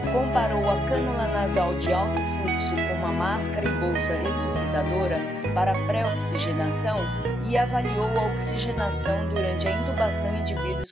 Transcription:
0.00 1.84 C#2 medium
0.00 1.81 C#3 medium
0.00 1.83 C#3 medium
0.00 1.81 E3 medium
0.00 0.94 G#3 medium
0.00 1.71 G#3 medium
0.00 3.60 G#3 medium
0.00 0.62 C#4 medium
0.00 3.60 E4 medium
0.00 4.51 G#4 medium
0.00 1.23 G#4 medium
0.07 1.60 E5 medium
0.33 1.53 C#4 medium
0.33 0.93 E4 medium
0.63 1.52 C#4 medium
0.63 2.45 G#4 medium
0.94 2.75 G#3 medium
0.94 1.90 E4 medium
1.24 1.90 E4 medium
1.24 1.83 G#4 medium
1.53 1.83 C#4 medium
1.53 1.90 C#4 medium
1.53 1.86 C#5 medium
1.83 3.61 E2 loud
1.83 4.52 B2 medium
1.83 3.64 E3 medium
1.83 3.63 E3 medium
1.83 2.44 B3 medium
1.83 3.04 G#4 medium
1.83 2.16 E5 medium
2.14 3.34 B3 medium
2.14 2.74 E4 medium
2.14 2.43 G#5 medium
2.44 3.34 B3 medium
2.44 3.71 G#4 medium
2.44 2.74 F#5 loud
2.75 3.71 G#3 medium
2.75 3.71 E4 medium
2.75 3.69 E5 medium
3.04 3.70 E4 medium
3.04 3.64 G#4 medium
3.35 3.71 B3 medium
3.35 3.64 B3 medium
3.64 4.51 D#2 medium
3.64 4.55 D#3 medium
3.64 5.44 D#3 medium
3.64 4.55 G#3 medium
3.64 4.25 B3 medium
3.64 4.55 D#4 medium
3.64 4.61 G#4 medium
3.64 3.96 B4 medium
3.95 4.61 B3 medium
3.95 6.01 D#4 medium
3.95 4.25 D#5 medium
4.25 4.55 B3 medium
4.25 4.61 G#4 medium
4.25 4.56 C#5 medium
4.54 5.11 D#2 loud
4.54 5.45 A#2 medium
4.54 8.05 D#3 medium
4.54 5.45 G3 medium
4.54 5.14 A#3 medium
4.54 5.45 D#4 medium
4.54 5.45 G4 medium
4.54 5.19 D#5 medium
4.86 5.51 G4 medium
4.86 5.52 G4 medium
5.15 5.51 A#3 medium
5.15 5.76 D#4 medium
5.44 6.92 G#1 medium
5.44 7.26 G#2 medium
5.44 9.04 D#3 soft
5.44 7.25 G#3 soft
5.44 7.24 B3 soft
5.44 7.25 D#4 medium
5.44 7.25 G#4 medium
5.44 5.73 B4 medium
5.74 6.37 B3 soft
5.74 6.04 C#5 medium
6.04 6.97 B4 medium
6.04 6.13 D#5 medium
6.35 7.57 B3 medium
6.35 7.28 D#5 medium
6.66 8.46 D#4 medium
6.95 7.24 A#1 medium
6.95 7.87 B4 medium
7.25 8.72 B1 medium
7.25 9.08 B2 medium
7.25 9.05 F#3 medium
7.25 9.05 B3 medium
7.25 9.05 F#4 medium
7.25 7.33 A#4 medium
7.56 8.17 B3 medium
7.56 7.64 B4 medium
7.85 7.93 G#4 medium
7.85 8.02 G#4 medium
8.02 8.77 A#4 soft
8.16 9.13 B3 soft
8.16 8.80 A#4 medium
8.47 10.84 D#4 soft
8.76 9.05 D#2 medium
8.76 9.14 A#4 medium
9.06 10.56 E2 loud
9.06 10.84 B2 medium
9.06 10.84 E3 medium
9.06 10.84 G#3 medium
9.06 10.84 G#4 medium
9.06 9.34 C#5 medium
9.36 9.95 B3 medium
9.36 9.66 D#5 medium
9.66 10.55 B4 medium
9.66 9.96 E5 medium
9.97 10.84 B3 medium
9.97 10.84 E5 medium
10.56 10.84 C#2 medium
10.56 10.84 B4 medium

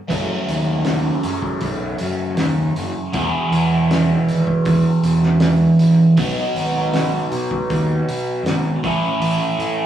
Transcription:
0.08 0.26 F#1 loud
0.08 3.10 F#2 medium
0.08 3.11 C#3 medium
0.08 3.11 F#3 medium
0.08 3.11 A3 loud
0.08 3.12 C#4 medium
0.08 3.12 A4 loud
0.08 kick loud
0.08 open hi-hat medium
0.48 1.10 D#2 medium
0.48 open hi-hat medium
0.85 snare loud
0.85 open hi-hat medium
1.23 1.39 F#2 medium
1.23 open hi-hat medium
1.42 kick medium
1.61 1.93 B1 medium
1.61 kick loud
1.61 open hi-hat medium
1.98 2.38 F#2 medium
1.98 open hi-hat medium
2.37 2.69 D#2 loud
2.37 snare loud
2.37 open hi-hat medium
2.76 2.91 F#1 medium
2.76 open hi-hat medium
3.13 3.29 E1 loud
3.13 6.15 E2 medium
3.13 6.15 B2 medium
3.13 6.15 E3 loud
3.13 6.15 B3 loud
3.13 6.16 E4 medium
3.13 6.16 G#4 loud
3.13 kick loud
3.13 open hi-hat medium
3.51 4.13 E2 loud
3.51 open hi-hat medium
3.91 snare loud
3.91 open hi-hat medium
4.27 4.43 G#1 medium
4.27 open hi-hat soft
4.47 kick medium
4.65 4.81 E2 medium
4.65 kick loud
4.65 open hi-hat medium
5.03 5.65 E1 medium
5.03 open hi-hat medium
5.23 snare soft
5.40 snare medium
5.40 open hi-hat medium
5.79 5.95 A1 medium
5.79 open hi-hat medium
6.17 6.33 B1 loud
6.17 8.81 B2 loud
6.17 8.81 F#3 medium
6.17 8.81 B3 loud
6.17 8.81 D#4 loud
6.17 8.82 F#4 loud
6.17 kick loud
6.17 open hi-hat medium
6.54 7.16 G#1 medium
6.54 open hi-hat medium
6.94 snare loud
6.94 open hi-hat medium
7.31 7.47 B2 medium
7.31 open hi-hat medium
7.51 kick medium
7.70 8.00 D#2 medium
7.70 kick loud
7.70 open hi-hat medium
8.07 8.45 B2 medium
8.07 open hi-hat medium
8.43 8.75 G#1 loud
8.43 snare loud
8.43 open hi-hat medium
8.83 8.99 A1 medium
8.83 9.85 A2 medium
8.83 9.85 E3 medium
8.83 9.85 A3 medium
8.83 9.85 C#4 medium
8.83 9.85 E4 loud
8.83 kick loud
8.83 open hi-hat medium
9.20 9.36 A1 loud
9.20 open hi-hat medium
9.59 9.85 A2 medium
9.59 open hi-hat medium

